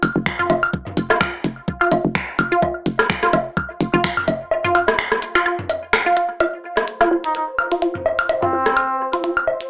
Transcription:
0.03 0.11 F1 loud
0.03 open hi-hat medium
0.03 high woodblock medium
0.16 0.30 F1 loud
0.26 finger snap medium
0.26 kick loud
0.39 0.47 F4 loud
0.39 mid tom medium
0.50 0.66 F1 medium
0.50 0.60 F4 medium
0.50 open hi-hat medium
0.50 low woodblock medium
0.63 high woodblock medium
0.73 kick loud
0.87 mid tom medium
0.97 1.13 F1 loud
0.97 open hi-hat medium
1.10 1.18 F4 loud
1.10 cross-stick medium
1.10 low woodblock medium
1.21 1.30 F4 medium
1.21 finger snap medium
1.21 kick loud
1.21 high woodblock medium
1.44 1.61 F1 medium
1.44 open hi-hat medium
1.68 kick loud
1.81 1.89 F4 loud
1.81 high woodblock medium
1.92 2.00 F1 loud
1.92 2.01 F4 medium
1.92 open hi-hat medium
1.92 low woodblock medium
2.05 2.19 F1 loud
2.15 finger snap medium
2.15 kick loud
2.39 2.55 F1 loud
2.39 open hi-hat medium
2.39 high woodblock medium
2.52 2.60 F4 loud
2.62 2.72 F4 medium
2.62 kick loud
2.62 low woodblock medium
2.86 3.02 F1 loud
2.86 open hi-hat medium
2.99 cross-stick medium
2.99 high woodblock medium
3.10 finger snap medium
3.10 kick loud
3.23 3.31 F4 loud
3.23 cross-stick medium
3.33 3.50 F1 loud
3.33 3.43 F4 medium
3.33 open hi-hat medium
3.33 low woodblock medium
3.57 kick loud
3.57 high woodblock medium
3.81 3.89 F1 loud
3.81 open hi-hat medium
3.94 4.08 F1 loud
3.94 4.01 F4 loud
4.04 4.14 F4 medium
4.04 finger snap medium
4.04 kick loud
4.17 mid tom medium
4.17 high woodblock medium
4.28 4.44 F1 medium
4.28 open hi-hat medium
4.28 low woodblock medium
4.51 low woodblock medium
4.64 4.72 F4 loud
4.64 mid tom loud
4.75 4.85 F4 medium
4.75 open hi-hat medium
4.75 high woodblock medium
4.88 cross-stick medium
4.88 low woodblock medium
4.99 finger snap medium
5.12 cross-stick medium
5.22 open hi-hat medium
5.35 5.43 F4 loud
5.35 finger snap medium
5.35 high woodblock medium
5.46 5.56 F4 medium
5.59 mid tom medium
5.69 open hi-hat medium
5.69 low woodblock medium
5.93 finger snap medium
5.93 cross-stick medium
5.93 high woodblock medium
6.06 6.14 F4 loud
6.17 6.26 F4 medium
6.17 open hi-hat medium
6.40 6.50 F4 medium
6.40 9.70 C5 medium
6.40 closed hi-hat soft
6.40 high woodblock medium
6.40 low woodblock medium
6.77 cross-stick medium
6.77 closed hi-hat medium
6.77 low woodblock soft
6.88 closed hi-hat soft
7.01 7.09 F4 loud
7.01 cross-stick medium
7.01 high woodblock medium
7.11 7.21 F4 medium
7.24 7.31 D#4 medium
7.24 closed hi-hat medium
7.35 7.43 D#4 medium
7.35 closed hi-hat soft
7.59 high woodblock medium
7.72 7.79 F4 loud
7.72 closed hi-hat medium
7.82 7.92 F4 medium
7.82 closed hi-hat soft
7.95 mid tom medium
8.06 low woodblock medium
8.19 closed hi-hat medium
8.19 high woodblock medium
8.29 closed hi-hat soft
8.29 low woodblock medium
8.42 9.08 C4 medium
8.42 8.50 F4 loud
8.42 mid tom medium
8.53 8.63 F4 medium
8.66 cross-stick medium
8.66 closed hi-hat medium
8.77 closed hi-hat soft
8.77 high woodblock medium
9.13 9.21 F4 loud
9.13 closed hi-hat soft
9.24 9.34 F4 medium
9.24 closed hi-hat soft
9.37 high woodblock medium
9.47 low woodblock medium
9.61 closed hi-hat soft

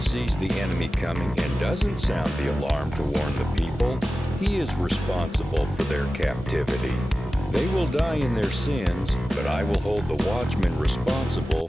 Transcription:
0.06 0.22 B1 medium
0.06 kick medium
0.06 open hi-hat medium
0.28 0.44 F#1 medium
0.28 kick medium
0.28 open hi-hat soft
0.49 0.83 B1 medium
0.49 snare medium
0.49 open hi-hat medium
0.72 open hi-hat soft
0.94 1.10 B1 medium
0.94 kick loud
0.94 open hi-hat medium
1.15 1.32 B1 medium
1.15 open hi-hat soft
1.37 1.70 B1 medium
1.37 snare loud
1.37 open hi-hat medium
1.60 open hi-hat soft
1.81 1.98 B1 medium
1.81 kick medium
1.81 open hi-hat medium
2.03 2.20 B1 medium
2.03 kick medium
2.03 open hi-hat soft
2.25 2.58 D2 medium
2.25 snare medium
2.25 open hi-hat soft
2.48 open hi-hat soft
2.70 2.86 E1 medium
2.70 kick loud
2.70 open hi-hat medium
2.92 3.08 E1 medium
2.92 open hi-hat soft
3.14 3.31 E1 medium
3.14 snare loud
3.14 open hi-hat medium
3.36 3.52 E1 medium
3.36 open hi-hat soft
3.58 3.74 E1 medium
3.58 kick loud
3.58 open hi-hat medium
3.80 3.96 B1 medium
3.80 kick medium
3.80 open hi-hat soft
4.02 4.35 E1 medium
4.02 snare medium
4.02 open hi-hat medium
4.24 open hi-hat medium
4.46 4.62 F#1 medium
4.46 kick loud
4.46 open hi-hat medium
4.68 4.84 F#1 medium
4.68 open hi-hat soft
4.90 5.23 F#1 medium
4.90 snare loud
4.90 open hi-hat medium
5.13 open hi-hat soft
5.34 5.51 F#1 medium
5.34 kick medium
5.34 open hi-hat medium
5.57 5.73 F#1 medium
5.57 kick medium
5.57 open hi-hat soft
5.79 6.11 C#2 medium
5.79 snare medium
5.79 open hi-hat medium
6.01 open hi-hat soft
6.23 6.39 B1 medium
6.23 kick loud
6.23 open hi-hat medium
6.46 6.62 B1 medium
6.46 open hi-hat soft
6.67 6.83 B1 medium
6.67 snare loud
6.67 open hi-hat medium
6.89 7.05 B1 medium
6.89 open hi-hat soft
7.11 7.27 B1 medium
7.11 kick loud
7.11 open hi-hat medium
7.33 7.49 F#1 medium
7.33 kick medium
7.33 open hi-hat soft
7.54 7.87 B1 medium
7.54 snare medium
7.54 open hi-hat medium
7.78 open hi-hat soft
7.99 8.15 B1 medium
7.99 kick medium
7.99 open hi-hat medium
8.21 8.37 B1 medium
8.21 open hi-hat soft
8.42 8.75 B1 medium
8.42 snare loud
8.42 open hi-hat medium
8.66 open hi-hat soft
8.86 9.03 B1 medium
8.86 kick loud
8.86 open hi-hat medium
9.08 9.25 B1 medium
9.08 kick medium
9.08 open hi-hat soft
9.30 9.76 D2 medium
9.30 snare medium
9.30 open hi-hat medium
9.52 open hi-hat soft
9.74 9.91 E1 medium
9.74 kick loud
9.74 open hi-hat medium
9.96 10.13 E1 medium
9.96 open hi-hat soft
10.19 10.35 E1 medium
10.19 snare loud
10.19 open hi-hat medium
10.41 10.58 E1 medium
10.41 open hi-hat soft
10.63 10.80 E1 medium
10.63 kick loud
10.63 open hi-hat medium
10.85 11.01 B1 medium
10.85 kick medium
10.85 open hi-hat soft
11.07 11.40 E1 medium
11.07 snare medium
11.07 open hi-hat medium
11.29 open hi-hat soft
11.51 11.61 F#1 medium
11.51 kick loud
11.51 open hi-hat medium

